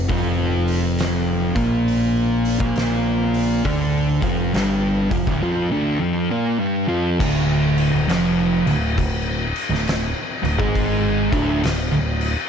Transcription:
0.08 picked electric bass F1, distorted electric guitar F2 F3, kick, open hi-hat
0.68 open hi-hat
0.99 snare, open hi-hat
1.55 picked electric bass A#1, distorted electric guitar A#2 A#3, kick, open hi-hat
1.88 open hi-hat
2.45 open hi-hat
2.59 picked electric bass A#1, distorted electric guitar A#2 A#3, kick
2.76 snare, open hi-hat
3.34 open hi-hat
3.64 picked electric bass D2, distorted electric guitar D3 D4, kick, open hi-hat
4.22 picked electric bass F1, distorted electric guitar F2 F3, kick, open hi-hat
4.54 picked electric bass G1, distorted electric guitar G2 G3, snare, open hi-hat
5.10 picked electric bass F1, distorted electric guitar F2 F3, kick, open hi-hat
5.27 picked electric bass D1, distorted electric guitar D2 D3, kick
5.42 distorted electric guitar F2 F3
5.72 distorted electric guitar D2 D3
6.00 distorted electric guitar F2 F3
6.31 distorted electric guitar A#2 A#3
6.59 distorted electric guitar G2 G3
6.87 distorted electric guitar F2 F3
7.20 picked electric bass D1, distorted electric guitar D2 D3, kick, crash
7.78 crash
7.93 picked electric bass D1, distorted electric guitar D2
8.08 picked electric bass F1, distorted electric guitar F2 F3, snare, crash
8.66 picked electric bass D1, distorted electric guitar D2, crash
8.97 picked electric bass D1, distorted electric guitar D2, kick, crash
9.56 crash
9.70 picked electric bass D1, distorted electric guitar D2, snare
9.87 snare, crash
10.43 picked electric bass D1, distorted electric guitar D2, crash
10.58 picked electric bass G#1, distorted electric guitar G#2 G#3, kick
10.76 kick, crash
11.32 picked electric bass D1, distorted electric guitar D2 D3, kick, crash
11.64 picked electric bass D1, distorted electric guitar D2, snare, crash
11.92 picked electric bass D1, distorted electric guitar D2
12.21 crash

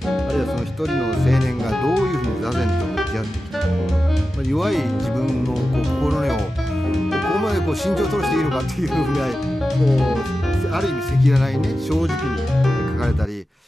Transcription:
0.01 upright bass F#2, grand piano G#3 A#3 C#4 D#4 F#4, kick, snare, ride
0.06 tenor saxophone C#4
0.18 muted upright bass stroke, kick, ride
0.29 upright bass D#2, grand piano G#3 A#3 C#4 D#4 F4, tenor saxophone C4, kick, hi-hat pedal, ride
0.47 tenor saxophone C#4
0.57 upright bass G#1, kick, ride
0.74 muted upright bass stroke
0.85 upright bass F#1, tenor saxophone F4, kick, hi-hat pedal, ride
1.13 upright bass F1, grand piano G#3 C4 D#4 F4 G4, tenor saxophone D#4, kick, ride
1.32 tenor saxophone G4
1.40 upright bass G1, kick, hi-hat pedal, ride
1.58 grand piano G#3 A#3 C#4 D4 F#4, snare
1.68 upright bass A#1, tenor saxophone G#4, kick, ride
1.96 upright bass C#2, tenor saxophone F#4, kick, hi-hat pedal, ride
2.13 tenor saxophone F#4, ride
2.24 upright bass D#2, grand piano G3 A#3 D4 D#4 F4, kick, ride
2.40 muted upright bass stroke, snare
2.51 upright bass F2, tenor saxophone F4, kick, hi-hat pedal, ride
2.61 snare
2.69 snare, ride
2.79 upright bass G2, grand piano G3 A#3 D4 D#4 F4, tenor saxophone D#4, kick, ride
2.96 tenor saxophone G4, kick
3.06 upright bass G#2, kick, hi-hat pedal, ride
3.23 snare, ride
3.34 upright bass G2, kick, ride
3.50 tenor saxophone D4, snare
3.61 upright bass F2, kick, hi-hat pedal, ride
3.66 tenor saxophone A#3
3.78 grand piano G3 A#3 C4 C#4 F4
3.89 upright bass D#2, tenor saxophone C#4, kick, ride
4.08 tenor saxophone D#4
4.16 upright bass G2, kick, snare, hi-hat pedal, ride
4.34 kick, ride
4.44 upright bass G#2, kick, ride
4.62 tenor saxophone D#4, snare, ride
4.72 upright bass G#1, tenor saxophone C4, kick, hi-hat pedal, ride
4.89 grand piano G#3 A#3 C4 D#4 G4, ride
5.00 upright bass A#1, tenor saxophone C#4, kick, ride
5.19 tenor saxophone D#4
5.28 upright bass D#2, grand piano G#3 A#3 C4 D#4 G4, kick, hi-hat pedal, ride
5.38 upright bass C2
5.45 upright bass G#1, ride
5.56 upright bass C2, grand piano A#3 C4 C#4 E4 G4, kick, snare, ride
5.73 tenor saxophone D#4, kick
5.83 upright bass E2, tenor saxophone C4, snare, hi-hat pedal, ride
6.00 kick
6.10 upright bass G2, tenor saxophone C#4, snare, ride
6.28 tenor saxophone E4, kick
6.38 upright bass A#2, kick, hi-hat pedal, ride
6.55 tenor saxophone E4, kick, ride
6.66 upright bass F2, tenor saxophone D#4, ride
6.84 grand piano G#3 C4 D#4 F4 G4
6.93 upright bass F#2, kick, hi-hat pedal, ride
7.11 grand piano G#3 C4 D#4 F4 G4, tenor saxophone G4, ride
7.21 upright bass G2, tenor saxophone G#4, kick, ride
7.39 tenor saxophone G4
7.49 upright bass F2, tenor saxophone F4, kick, hi-hat pedal, ride
7.67 tenor saxophone D#4
7.77 upright bass D#2, tenor saxophone C#4, kick, ride
7.93 grand piano A#3 C#4 D#4 F4 F#4, tenor saxophone F4, kick
8.04 upright bass C#2, tenor saxophone F#4, kick, hi-hat pedal, ride
8.21 grand piano A3 B3 C4 E4 F#4, tenor saxophone G#4, ride
8.32 upright bass D2, tenor saxophone F#4, kick, ride
8.41 upright bass C2
8.50 upright bass A1, tenor saxophone C4
8.60 upright bass B1, kick, hi-hat pedal, ride
8.87 upright bass C#2, grand piano G#3 C4 D#4 F4 G4, tenor saxophone G#4, kick, ride
9.06 tenor saxophone G4
9.15 upright bass A1, kick, hi-hat pedal, ride
9.32 tenor saxophone D#4, ride
9.42 upright bass A#1, kick, ride
9.59 tenor saxophone C#4, kick
9.70 upright bass C2, tenor saxophone D#4, kick, hi-hat pedal, ride
9.79 snare
9.87 snare, ride
9.98 upright bass D2, grand piano G#3 C4 D4 F4 G#4, tenor saxophone G#4, kick, ride
10.14 tenor saxophone G4, snare
10.25 upright bass F2, kick, hi-hat pedal, ride
10.42 grand piano F3 B3 D4 D#4 G4, tenor saxophone F4, kick
10.53 upright bass G2, kick, ride
10.62 snare
10.71 tenor saxophone E4, snare
10.80 upright bass D3, tenor saxophone F4, kick, hi-hat pedal, ride
11.08 upright bass C3, kick, ride
11.26 ride
11.35 upright bass G#2, kick, hi-hat pedal, ride
11.53 grand piano G3 A#3 C4 D#4 G4
11.63 upright bass G2, kick, ride
11.91 upright bass F2, kick, hi-hat pedal, ride
12.09 tenor saxophone F#4, snare, ride
12.19 upright bass D#2, tenor saxophone G4, kick, ride
12.36 tenor saxophone A#3, snare
12.46 upright bass C2, tenor saxophone C#4, kick, hi-hat pedal, ride
12.64 grand piano G3 A#3 C#4 D#4 F4, tenor saxophone G4, ride
12.73 upright bass A#1, floor tom
12.90 muted upright bass stroke, floor tom
13.01 upright bass C#2, floor tom, hi-hat pedal
13.18 floor tom

